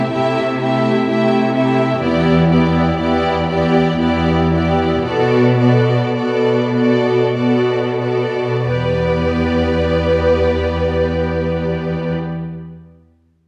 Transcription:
Already playing: viola section A3 E4, violin section G4 E5
0.11 cello section C3, viola section A3 E4, violin section G4 E5
0.60 viola section A3 E4, violin section G4 E5
1.07 cello section C3, viola section A3 E4, violin section G4 E5
1.55 viola section A3 E4, violin section G4 E5
2.02 cello section E2, viola section B3 E4, violin section G4 D5
2.51 viola section B3 E4, violin section G4 D5
3.00 cello section E2, viola section B3 E4, violin section G4 D5
3.49 viola section B3 E4, violin section G4 D5
4.00 cello section E2, viola section B3 E4, violin section G4 D5
4.52 viola section B3 E4, violin section G4 D5
5.05 cello section B2, viola section B3 F#4, violin section A4 D5
5.60 viola section B3 F#4, violin section A4 D5
6.17 cello section B2, viola section B3 F#4, violin section A4 D5
6.75 viola section B3 F#4, violin section A4 D5
7.36 cello section B2, viola section B3 F#4, violin section A4 D5
8.01 viola section B3 F#4, violin section A4 D5
8.66 cello section E2, viola section B3 G4, violin section B4 D5

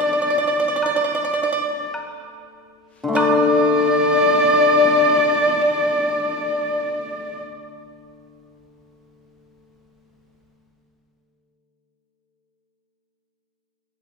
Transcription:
Already playing: bassoon D4, xiao D5, horsehead fiddle D5
0.01 pipa D5
0.13 pipa D5
0.22 pipa D5
0.30 pipa D5
0.38 pipa D5
0.47 pipa D5
0.60 pipa D5
0.68 pipa D5
0.76 pipa D5
0.82 pipa D5, high woodblock
0.96 pipa D5
1.04 pipa D5
1.15 pipa D5
1.25 pipa D5
1.34 pipa D5
1.43 pipa D5
1.52 pipa D5
1.94 high woodblock
3.04 hammered dulcimer D3
3.08 hammered dulcimer A3
3.13 hammered dulcimer D4, bassoon D4, xiao D5, pipa D5, horsehead fiddle D5, high woodblock

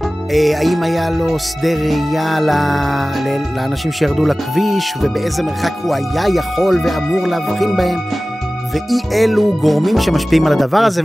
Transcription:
0.01 tine electric piano F#2, reed electric piano E4 F#4 G#4, string section E5 E6, kick, closed hi-hat
0.34 flute G#5, kick, closed hi-hat
0.49 tine electric piano E2, reed electric piano E4 F#4 G#4 A4, closed hi-hat
0.65 snare, closed hi-hat
0.82 tine electric piano F#2
0.96 tine electric piano F#2, closed hi-hat
1.13 kick, snare, closed hi-hat
1.28 tine electric piano A1, flute F#5, closed hi-hat
1.44 closed hi-hat
1.58 closed hi-hat
1.75 tine electric piano C#2, closed hi-hat
1.90 flute A5, snare, closed hi-hat
2.06 closed hi-hat
2.19 reed electric piano G#3 E4 F#4 A4, open hi-hat
2.39 closed hi-hat
2.50 tine electric piano F#2, reed electric piano E4 F#4 G#4 A4, closed hi-hat
2.70 closed hi-hat
2.82 flute G#5, kick, closed hi-hat
3.00 tine electric piano F#2, closed hi-hat
3.13 snare, closed hi-hat
3.31 tine electric piano A2, closed hi-hat
3.44 tine electric piano A2, kick, closed hi-hat
3.63 closed hi-hat
3.76 flute F#5, kick, closed hi-hat
3.93 tine electric piano F#2, closed hi-hat
4.05 tine electric piano F#2, reed electric piano A3 E4 F#4 A4, kick, closed hi-hat
4.24 closed hi-hat
4.38 string section F#5 F#6, flute A5, snare, closed hi-hat
4.69 open hi-hat
4.88 closed hi-hat
4.99 tine electric piano G#2, reed electric piano G#3 D#4 F#4 B4, string section F#5 D#6, kick, closed hi-hat
5.18 closed hi-hat
5.31 flute G#5, kick, closed hi-hat
5.46 tine electric piano F#2, reed electric piano G#3 D#4 F#4 B4, closed hi-hat
5.61 snare, closed hi-hat
5.80 tine electric piano G#2, closed hi-hat
5.93 tine electric piano G#2, closed hi-hat
6.10 kick, snare, closed hi-hat
6.25 tine electric piano B1, flute F#5, closed hi-hat
6.56 closed hi-hat
6.72 tine electric piano D#2, flute E5, closed hi-hat
6.87 snare, closed hi-hat
7.04 closed hi-hat
7.16 reed electric piano G#3 D#4 F#4 C#5, flute F#5, open hi-hat
7.36 closed hi-hat
7.47 tine electric piano G#2, reed electric piano G#3 D#4 F#4 B4, closed hi-hat
7.67 closed hi-hat
7.79 kick, closed hi-hat
7.97 tine electric piano G#2, closed hi-hat
8.10 snare, closed hi-hat
8.28 tine electric piano B2
8.41 tine electric piano B2, kick, closed hi-hat
8.59 closed hi-hat
8.73 tine electric piano G#3, kick, closed hi-hat
8.89 closed hi-hat
9.02 tine electric piano G#2, reed electric piano G#3 D#4 F#4 B4, string section B4 B5, kick, closed hi-hat
9.20 closed hi-hat
9.36 snare
9.52 tine electric piano G#2
9.66 tine electric piano G#3, snare
9.83 snare
9.95 tine electric piano B1, reed electric piano F#3 B3 C#4 E4 A4, string section C#5 C#6, kick, closed hi-hat, shaker
10.14 closed hi-hat, shaker
10.27 closed hi-hat, shaker
10.42 reed electric piano F#3 B3 C#4 E4 A4, closed hi-hat, shaker

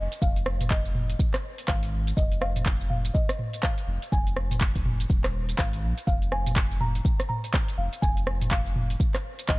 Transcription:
Already playing: marimba D#5
0.12 closed hi-hat, shaker
0.22 sub bass F1, marimba F5, kick, shaker
0.36 closed hi-hat, shaker
0.46 cross-stick
0.61 closed hi-hat, mid tom, shaker
0.70 marimba D#5, kick, clap, shaker
0.85 shaker
0.95 mid tom
1.10 closed hi-hat, shaker
1.19 kick, shaker
1.34 cross-stick, clap, closed hi-hat, shaker
1.58 closed hi-hat, shaker
1.68 sub bass G#1, marimba F5, kick, cross-stick, clap, shaker
1.83 closed hi-hat, shaker
2.07 closed hi-hat, shaker
2.17 sub bass F1, marimba D#5, kick, shaker
2.32 closed hi-hat, shaker
2.41 marimba F5, cross-stick
2.56 closed hi-hat, mid tom, shaker
2.66 kick, clap, shaker
2.81 shaker
2.90 marimba F5, mid tom
3.05 closed hi-hat, shaker
3.14 marimba D#5, kick, shaker
3.29 cross-stick, closed hi-hat, shaker
3.39 mid tom
3.53 closed hi-hat, shaker
3.63 marimba F5, kick, cross-stick, clap, shaker
3.78 closed hi-hat, shaker
3.88 sub bass F1
4.02 closed hi-hat, shaker
4.12 sub bass F1, marimba G#5, kick, shaker
4.27 closed hi-hat, shaker
4.36 cross-stick
4.51 closed hi-hat, mid tom, shaker
4.61 kick, clap, shaker
4.76 kick, closed hi-hat, shaker
4.85 mid tom
5.00 closed hi-hat, shaker
5.10 sub bass D#1, kick, shaker
5.24 cross-stick, clap, closed hi-hat, shaker
5.49 closed hi-hat, shaker
5.58 sub bass G#1, marimba F5, kick, cross-stick, clap, shaker
5.73 closed hi-hat, shaker
5.83 sub bass A#1
5.98 closed hi-hat, shaker
6.07 sub bass F1, marimba F5, kick, shaker
6.22 closed hi-hat, shaker
6.32 marimba G#5, cross-stick
6.46 closed hi-hat, mid tom, shaker
6.56 kick, clap, shaker
6.71 shaker
6.80 marimba A#5, mid tom
6.95 closed hi-hat, shaker
7.05 kick, shaker
7.20 cross-stick, closed hi-hat, shaker
7.29 marimba A#5, mid tom
7.44 closed hi-hat, shaker
7.54 kick, cross-stick, clap, shaker
7.68 closed hi-hat, shaker
7.78 sub bass F1, marimba F5
7.93 closed hi-hat, shaker
8.02 sub bass F1, marimba G#5, kick, shaker
8.17 closed hi-hat, shaker
8.27 cross-stick
8.41 closed hi-hat, mid tom, shaker
8.51 marimba F5, kick, clap, shaker
8.66 shaker
8.76 mid tom
8.90 closed hi-hat, shaker
9.00 kick, shaker
9.15 cross-stick, clap, closed hi-hat, shaker
9.39 closed hi-hat, shaker
9.48 sub bass G#1, marimba D#5, kick, cross-stick, clap, shaker

